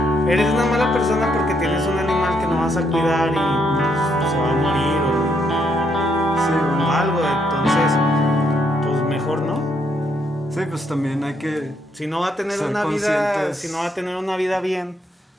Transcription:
Already playing: D2 D3 A3 C#4 F#4
0.38 D3
0.81 A3
1.22 C#4
1.65 D3
2.08 A3
2.51 E2 D3 G4
2.93 E3
3.36 G3
3.79 B3
4.22 E3
4.65 G3
5.08 E2 E3
5.50 E3
5.94 G3
6.37 B3
6.80 E3
7.23 G3
7.64 D2 A2 D3 A3 C#4 F#4
7.68 F#4

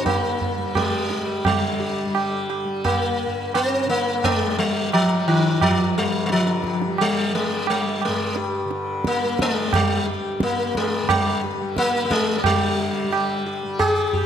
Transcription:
Already playing: G2 G3
0.00 D3
0.06 A#3, tabla na, tabla ge
0.41 tabla ge
0.57 G3
0.75 G#3 G4, tabla na, tabla ge
1.10 G4, tabla te
1.18 G3
1.44 D3 G3, tabla na, tabla ge
1.80 G4
2.05 G3
2.15 G4, tabla na
2.49 G4, tabla na
2.65 G3
2.84 A#3, tabla na, tabla ge
3.26 G2
3.54 C4, tabla na
3.85 D3
3.90 A#3
4.24 G#3, tabla na, tabla ge
4.46 G3
4.59 G3
4.93 F3, tabla na
5.06 G3
5.28 D#3, tabla na
5.61 F3, tabla na, tabla ge
5.67 G2
5.98 G3
6.26 D3 G3, tabla te
6.32 F3
6.47 tabla te
6.64 G4, tabla ke
6.82 tabla te
6.87 G3
6.98 G3, tabla na
7.35 G#3
7.46 G3
7.67 G3, tabla na
8.02 G#3, tabla na
8.07 G2
8.36 G4, tabla te
8.65 D3
8.71 tabla te
9.04 A#3, tabla ke
9.24 G3
9.39 G#3, tabla ke
9.73 G3, tabla na, tabla ge
9.82 G3
10.07 G4
10.40 G2 A#3, tabla ke
10.75 G#3, tabla ke
11.02 D3
11.09 G3, tabla na, tabla ge
11.43 G4
11.61 G3
11.77 A#3, tabla ke
12.05 A#3
12.11 G#3, tabla ke
12.21 G3
12.39 G#3
12.44 D3 G3 G4, tabla na, tabla ge
12.81 G4
13.04 G3
13.13 G4, tabla na
13.46 G4
13.63 G3
13.79 G#4, tabla na, tabla ge
14.13 G4, tabla ge
14.21 G2

